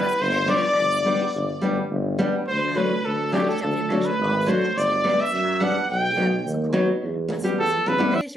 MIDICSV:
0, 0, Header, 1, 6, 480
1, 0, Start_track
1, 0, Key_signature, 1, "major"
1, 0, Tempo, 567108
1, 176, Time_signature, 4, 2, 24, 8
1, 6950, End_track
2, 0, Start_track
2, 0, Title_t, "Violin"
2, 0, Program_c, 0, 40
2, 0, Note_on_c, 0, 71, 73
2, 181, Note_on_c, 0, 72, 88
2, 194, Note_off_c, 0, 71, 0
2, 407, Note_on_c, 0, 74, 94
2, 420, Note_off_c, 0, 72, 0
2, 1377, Note_off_c, 0, 74, 0
2, 2099, Note_on_c, 0, 72, 77
2, 2176, Note_on_c, 0, 71, 53
2, 2189, Note_off_c, 0, 72, 0
2, 2213, Note_on_c, 0, 72, 77
2, 2226, Note_off_c, 0, 71, 0
2, 2342, Note_on_c, 0, 71, 75
2, 2355, Note_off_c, 0, 72, 0
2, 2582, Note_on_c, 0, 69, 74
2, 2595, Note_off_c, 0, 71, 0
2, 2828, Note_on_c, 0, 67, 71
2, 2840, Note_off_c, 0, 69, 0
2, 2947, Note_off_c, 0, 67, 0
2, 2953, Note_on_c, 0, 69, 80
2, 3062, Note_off_c, 0, 69, 0
2, 3074, Note_on_c, 0, 69, 64
2, 3454, Note_on_c, 0, 71, 70
2, 3467, Note_off_c, 0, 69, 0
2, 3806, Note_on_c, 0, 72, 67
2, 3818, Note_off_c, 0, 71, 0
2, 4028, Note_off_c, 0, 72, 0
2, 4033, Note_on_c, 0, 74, 77
2, 4392, Note_on_c, 0, 76, 85
2, 4405, Note_off_c, 0, 74, 0
2, 4741, Note_on_c, 0, 78, 79
2, 4753, Note_off_c, 0, 76, 0
2, 4976, Note_off_c, 0, 78, 0
2, 4981, Note_on_c, 0, 79, 73
2, 5427, Note_off_c, 0, 79, 0
2, 6950, End_track
3, 0, Start_track
3, 0, Title_t, "Cornet"
3, 0, Program_c, 1, 56
3, 0, Note_on_c, 1, 71, 91
3, 179, Note_on_c, 1, 72, 110
3, 192, Note_off_c, 1, 71, 0
3, 419, Note_off_c, 1, 72, 0
3, 425, Note_on_c, 1, 74, 102
3, 1352, Note_off_c, 1, 74, 0
3, 2098, Note_on_c, 1, 72, 105
3, 2339, Note_on_c, 1, 71, 85
3, 2352, Note_off_c, 1, 72, 0
3, 2585, Note_on_c, 1, 69, 84
3, 2597, Note_off_c, 1, 71, 0
3, 2825, Note_on_c, 1, 67, 74
3, 2838, Note_off_c, 1, 69, 0
3, 2953, Note_on_c, 1, 69, 81
3, 2966, Note_off_c, 1, 67, 0
3, 3064, Note_off_c, 1, 69, 0
3, 3069, Note_on_c, 1, 69, 82
3, 3431, Note_on_c, 1, 71, 81
3, 3443, Note_off_c, 1, 69, 0
3, 3795, Note_on_c, 1, 72, 86
3, 3807, Note_off_c, 1, 71, 0
3, 4046, Note_on_c, 1, 74, 102
3, 4059, Note_off_c, 1, 72, 0
3, 4408, Note_on_c, 1, 76, 88
3, 4420, Note_off_c, 1, 74, 0
3, 4767, Note_on_c, 1, 78, 78
3, 4780, Note_off_c, 1, 76, 0
3, 4996, Note_off_c, 1, 78, 0
3, 5002, Note_on_c, 1, 79, 98
3, 5439, Note_off_c, 1, 79, 0
3, 6430, Note_on_c, 1, 69, 103
3, 6669, Note_on_c, 1, 71, 89
3, 6682, Note_off_c, 1, 69, 0
3, 6896, Note_on_c, 1, 76, 122
3, 6909, Note_off_c, 1, 71, 0
3, 6950, Note_off_c, 1, 76, 0
3, 6950, End_track
4, 0, Start_track
4, 0, Title_t, "Nylon-string guitar"
4, 0, Program_c, 2, 24
4, 402, Note_on_c, 2, 55, 57
4, 408, Note_on_c, 2, 59, 64
4, 413, Note_on_c, 2, 62, 73
4, 530, Note_off_c, 2, 55, 0
4, 533, Note_off_c, 2, 59, 0
4, 536, Note_off_c, 2, 62, 0
4, 893, Note_on_c, 2, 55, 68
4, 898, Note_on_c, 2, 59, 58
4, 904, Note_on_c, 2, 62, 78
4, 1017, Note_off_c, 2, 55, 0
4, 1019, Note_off_c, 2, 59, 0
4, 1022, Note_off_c, 2, 62, 0
4, 1367, Note_on_c, 2, 55, 79
4, 1377, Note_on_c, 2, 59, 68
4, 1384, Note_on_c, 2, 62, 81
4, 1495, Note_off_c, 2, 55, 0
4, 1500, Note_off_c, 2, 59, 0
4, 1503, Note_off_c, 2, 62, 0
4, 1850, Note_on_c, 2, 55, 86
4, 1855, Note_on_c, 2, 59, 80
4, 1864, Note_on_c, 2, 62, 93
4, 1977, Note_off_c, 2, 55, 0
4, 1980, Note_off_c, 2, 59, 0
4, 1984, Note_off_c, 2, 62, 0
4, 2325, Note_on_c, 2, 54, 60
4, 2332, Note_on_c, 2, 57, 63
4, 2342, Note_on_c, 2, 62, 64
4, 2455, Note_off_c, 2, 54, 0
4, 2459, Note_off_c, 2, 57, 0
4, 2464, Note_off_c, 2, 62, 0
4, 2811, Note_on_c, 2, 54, 73
4, 2817, Note_on_c, 2, 57, 70
4, 2826, Note_on_c, 2, 62, 77
4, 2939, Note_off_c, 2, 54, 0
4, 2942, Note_off_c, 2, 57, 0
4, 2946, Note_off_c, 2, 62, 0
4, 3303, Note_on_c, 2, 54, 61
4, 3312, Note_on_c, 2, 57, 51
4, 3316, Note_on_c, 2, 62, 71
4, 3425, Note_off_c, 2, 54, 0
4, 3430, Note_off_c, 2, 57, 0
4, 3431, Note_off_c, 2, 62, 0
4, 3779, Note_on_c, 2, 54, 77
4, 3787, Note_on_c, 2, 57, 63
4, 3794, Note_on_c, 2, 62, 81
4, 3903, Note_off_c, 2, 54, 0
4, 3907, Note_off_c, 2, 57, 0
4, 3911, Note_off_c, 2, 62, 0
4, 4266, Note_on_c, 2, 55, 72
4, 4272, Note_on_c, 2, 59, 56
4, 4275, Note_on_c, 2, 62, 73
4, 4387, Note_off_c, 2, 55, 0
4, 4388, Note_off_c, 2, 59, 0
4, 4391, Note_off_c, 2, 62, 0
4, 4743, Note_on_c, 2, 55, 69
4, 4752, Note_on_c, 2, 59, 66
4, 4758, Note_on_c, 2, 62, 66
4, 4864, Note_off_c, 2, 55, 0
4, 4868, Note_off_c, 2, 59, 0
4, 4870, Note_off_c, 2, 62, 0
4, 5216, Note_on_c, 2, 54, 58
4, 5223, Note_on_c, 2, 59, 63
4, 5230, Note_on_c, 2, 63, 62
4, 5340, Note_off_c, 2, 54, 0
4, 5343, Note_off_c, 2, 59, 0
4, 5347, Note_off_c, 2, 63, 0
4, 5692, Note_on_c, 2, 54, 91
4, 5698, Note_on_c, 2, 59, 80
4, 5703, Note_on_c, 2, 63, 93
4, 5816, Note_off_c, 2, 54, 0
4, 5819, Note_off_c, 2, 59, 0
4, 5821, Note_off_c, 2, 63, 0
4, 6292, Note_on_c, 2, 55, 56
4, 6297, Note_on_c, 2, 59, 53
4, 6301, Note_on_c, 2, 67, 66
4, 6414, Note_off_c, 2, 55, 0
4, 6417, Note_off_c, 2, 59, 0
4, 6419, Note_off_c, 2, 67, 0
4, 6757, Note_on_c, 2, 55, 72
4, 6764, Note_on_c, 2, 59, 68
4, 6772, Note_on_c, 2, 64, 75
4, 6885, Note_off_c, 2, 55, 0
4, 6888, Note_off_c, 2, 59, 0
4, 6892, Note_off_c, 2, 64, 0
4, 6950, End_track
5, 0, Start_track
5, 0, Title_t, "Tuba"
5, 0, Program_c, 3, 58
5, 172, Note_on_c, 3, 31, 98
5, 463, Note_off_c, 3, 31, 0
5, 657, Note_on_c, 3, 31, 84
5, 947, Note_off_c, 3, 31, 0
5, 1138, Note_on_c, 3, 31, 100
5, 1284, Note_off_c, 3, 31, 0
5, 1374, Note_on_c, 3, 31, 80
5, 1521, Note_off_c, 3, 31, 0
5, 1615, Note_on_c, 3, 31, 107
5, 1906, Note_off_c, 3, 31, 0
5, 2101, Note_on_c, 3, 38, 88
5, 2391, Note_off_c, 3, 38, 0
5, 2589, Note_on_c, 3, 38, 69
5, 2877, Note_off_c, 3, 38, 0
5, 3071, Note_on_c, 3, 38, 94
5, 3214, Note_off_c, 3, 38, 0
5, 3312, Note_on_c, 3, 38, 76
5, 3455, Note_off_c, 3, 38, 0
5, 3544, Note_on_c, 3, 32, 95
5, 3833, Note_off_c, 3, 32, 0
5, 4027, Note_on_c, 3, 31, 88
5, 4315, Note_off_c, 3, 31, 0
5, 4499, Note_on_c, 3, 42, 79
5, 4788, Note_off_c, 3, 42, 0
5, 4993, Note_on_c, 3, 35, 93
5, 5134, Note_off_c, 3, 35, 0
5, 5236, Note_on_c, 3, 35, 93
5, 5376, Note_off_c, 3, 35, 0
5, 5461, Note_on_c, 3, 39, 98
5, 5748, Note_off_c, 3, 39, 0
5, 5947, Note_on_c, 3, 40, 90
5, 6231, Note_off_c, 3, 40, 0
5, 6426, Note_on_c, 3, 40, 68
5, 6566, Note_off_c, 3, 40, 0
5, 6656, Note_on_c, 3, 40, 76
5, 6727, Note_off_c, 3, 40, 0
5, 6894, Note_on_c, 3, 52, 99
5, 6950, Note_off_c, 3, 52, 0
5, 6950, End_track
6, 0, Start_track
6, 0, Title_t, "Muted nylon-string guitar strokes"
6, 6166, Note_on_c, 9, 29, 87
6, 6250, Note_off_c, 9, 29, 0
6, 6654, Note_on_c, 9, 29, 71
6, 6739, Note_off_c, 9, 29, 0
6, 6950, End_track
0, 0, End_of_file